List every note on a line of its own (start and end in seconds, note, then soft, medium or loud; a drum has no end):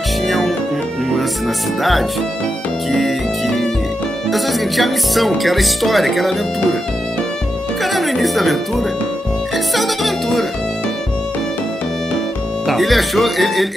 0.03 0.51 A1 medium
0.03 0.56 D5 medium
0.03 0.58 D5 loud
0.03 davul low medium
0.19 davul high soft
0.32 0.49 E3 medium
0.32 0.49 A3 medium
0.32 0.49 C#4 medium
0.32 0.50 E4 medium
0.32 davul high medium
0.46 davul high soft
0.55 0.72 E3 medium
0.55 0.73 A3 soft
0.55 0.74 C#4 soft
0.55 0.74 E4 medium
0.55 0.80 C#5 medium
0.55 0.81 C#5 medium
0.55 davul high medium
0.70 davul high soft
0.78 1.37 E2 medium
0.78 1.34 A#4 medium
0.78 1.35 A#4 medium
0.78 davul high medium
0.97 davul high soft
1.09 1.27 E3 medium
1.09 1.27 A3 medium
1.09 1.27 C#4 soft
1.09 1.27 E4 medium
1.25 davul high soft
1.34 1.68 A1 medium
1.34 1.85 A4 medium
1.34 1.86 A4 medium
1.34 davul high medium
1.34 davul low soft
1.53 davul high soft
1.63 1.81 E3 medium
1.63 1.81 A3 medium
1.63 1.81 C#4 medium
1.63 1.81 E4 medium
1.63 davul high medium
1.79 davul high soft
1.90 2.06 A1 medium
1.90 2.22 C#5 medium
1.90 davul low medium
2.15 2.32 E3 medium
2.15 2.32 A3 medium
2.15 2.32 C#4 soft
2.15 2.33 E4 medium
2.15 davul high medium
2.20 2.45 E5 medium
2.30 davul high soft
2.39 2.56 E3 medium
2.39 2.56 A3 medium
2.39 2.57 C#4 medium
2.39 2.57 E4 medium
2.39 2.67 G5 medium
2.39 davul high medium
2.53 davul high soft
2.65 2.98 E2 loud
2.65 3.20 F5 medium
2.65 davul high medium
2.79 davul high soft
2.92 3.10 E3 medium
2.92 3.10 A3 medium
2.92 3.10 C#4 medium
2.92 3.10 E4 medium
2.92 davul high medium
3.07 davul high soft
3.19 3.53 A1 medium
3.19 3.53 E5 medium
3.19 davul high medium
3.19 davul low medium
3.46 3.64 E3 medium
3.46 3.64 A3 medium
3.46 3.65 C#4 soft
3.46 3.65 E4 medium
3.46 davul high medium
3.51 3.77 D5 medium
3.62 davul high soft
3.74 3.90 A1 medium
3.74 4.06 C#5 medium
3.74 davul low medium
3.99 4.16 E3 medium
3.99 4.16 A3 soft
3.99 4.16 C#4 medium
3.99 4.17 E4 medium
3.99 davul high medium
4.04 4.29 D5 medium
4.14 davul high soft
4.23 4.39 E3 soft
4.23 4.40 A3 medium
4.23 4.40 C#4 soft
4.23 4.41 E4 medium
4.27 4.52 E5 medium
4.37 davul high soft
4.48 4.81 E2 medium
4.48 4.59 D5 medium
4.48 davul high medium
4.57 4.68 C#5 medium
4.65 5.03 D5 medium
4.65 davul high soft
4.77 4.94 E3 medium
4.77 4.94 A3 medium
4.77 4.94 C#4 medium
4.77 4.94 E4 medium
4.77 davul high medium
4.92 davul high soft
5.03 5.35 A1 medium
5.03 5.58 C#5 medium
5.03 davul high medium
5.03 davul low medium
5.30 5.48 E3 soft
5.30 5.48 A3 medium
5.30 5.49 C#4 soft
5.30 5.49 E4 medium
5.34 davul high medium
5.46 davul high soft
5.57 5.74 A#1 medium
5.57 5.87 D5 medium
5.57 davul low medium
5.84 6.00 F3 medium
5.84 6.00 A#3 medium
5.84 6.00 D4 medium
5.84 6.01 F4 medium
5.84 6.11 E5 medium
5.84 davul high medium
5.97 davul high soft
6.05 6.22 F3 medium
6.05 6.23 A#3 medium
6.05 6.23 D4 medium
6.05 6.24 F4 medium
6.05 davul high medium
6.10 6.35 G5 medium
6.21 davul high soft
6.31 6.64 F2 medium
6.31 6.89 F5 medium
6.31 davul high medium
6.48 davul high soft
6.62 6.78 F3 medium
6.62 6.78 A#3 medium
6.62 6.78 D4 medium
6.62 6.79 F4 medium
6.62 davul high medium
6.86 7.19 A#1 medium
6.86 7.20 E5 medium
6.86 davul high medium
6.86 davul low medium
7.16 7.32 F3 medium
7.16 7.32 A#3 soft
7.16 7.33 D4 soft
7.16 7.33 F4 medium
7.16 7.45 D5 medium
7.16 davul high medium
7.40 7.57 A#1 medium
7.40 7.71 C#5 medium
7.40 davul low loud
7.55 davul high soft
7.67 7.83 F3 medium
7.67 7.84 A#3 medium
7.67 7.84 D4 soft
7.67 7.84 F4 medium
7.67 7.95 D5 medium
7.67 davul high medium
7.81 davul high soft
7.90 8.07 F3 medium
7.90 8.07 A#3 soft
7.90 8.07 D4 medium
7.90 8.08 F4 medium
7.90 7.99 E5 medium
7.90 davul high medium
7.98 8.06 D5 medium
8.04 8.15 E5 medium
8.04 davul high soft
8.15 8.48 F2 loud
8.15 8.64 D5 medium
8.15 davul high medium
8.31 davul high soft
8.43 8.61 F3 medium
8.43 8.61 A#3 medium
8.43 8.61 D4 medium
8.43 8.62 F4 medium
8.43 davul high medium
8.59 davul high soft
8.64 8.72 D5 medium
8.69 9.02 A#1 medium
8.69 9.24 C#5 medium
8.69 davul high medium
8.69 davul low medium
8.87 davul high soft
8.98 9.15 F3 medium
8.98 9.16 A#3 medium
8.98 9.16 D4 medium
8.98 9.16 F4 medium
8.98 davul high medium
9.14 davul high soft
9.24 9.40 A1 loud
9.24 9.52 C#5 loud
9.24 davul low medium
9.51 9.67 E3 medium
9.51 9.67 A3 soft
9.51 9.68 C#4 medium
9.51 9.68 E4 medium
9.51 9.77 E5 medium
9.51 davul high medium
9.64 davul high soft
9.74 9.90 E3 medium
9.74 9.90 A3 soft
9.74 9.91 C#4 medium
9.74 9.91 E4 medium
9.74 10.01 G5 medium
9.74 davul high medium
9.89 davul high soft
9.99 10.31 E2 loud
9.99 10.55 F5 medium
9.99 davul high medium
10.15 davul high soft
10.27 10.44 E3 medium
10.27 10.44 A3 soft
10.27 10.45 C#4 medium
10.27 10.45 E4 medium
10.31 davul high medium
10.42 davul high soft
10.53 10.86 A1 medium
10.53 10.85 E5 medium
10.53 davul high medium
10.53 davul low soft
10.83 10.99 E3 medium
10.83 10.99 A3 soft
10.83 10.99 C#4 medium
10.83 11.00 E4 medium
10.83 11.07 D5 medium
10.83 davul high medium
10.96 davul high soft
11.07 11.24 A1 medium
11.07 11.38 C#5 medium
11.07 davul low medium
11.34 11.50 E3 medium
11.34 11.50 A3 soft
11.34 11.51 C#4 medium
11.34 11.50 E4 medium
11.34 11.60 D5 medium
11.34 davul high medium
11.46 davul high soft
11.58 11.74 E3 soft
11.58 11.74 A3 soft
11.58 11.74 C#4 soft
11.58 11.74 E4 medium
11.58 11.83 E5 medium
11.58 davul high medium
11.70 davul high soft
11.81 12.14 E2 medium
11.81 12.35 D5 medium
11.81 davul high medium
11.97 davul high soft
12.10 12.27 E3 medium
12.10 12.28 A3 soft
12.10 12.28 C#4 medium
12.10 12.28 E4 medium
12.10 davul high medium
12.24 davul high soft
12.35 12.67 A1 medium
12.35 12.90 C#5 medium
12.35 davul high medium
12.35 davul low medium
12.65 12.82 E3 medium
12.65 12.82 A3 soft
12.65 12.82 C#4 medium
12.65 12.83 E4 medium
12.65 davul high medium
12.77 davul high soft
12.89 13.06 A#1 medium
12.89 13.15 D5 loud
12.89 davul low medium
13.15 13.32 F3 medium
13.15 13.32 A#3 medium
13.15 13.32 D4 medium
13.15 13.33 F4 medium
13.15 13.38 F5 medium
13.15 davul high medium
13.30 davul high soft
13.38 13.55 F3 medium
13.38 13.55 A#3 medium
13.38 13.56 D4 medium
13.38 13.56 F4 medium
13.38 13.60 A5 medium
13.38 davul high medium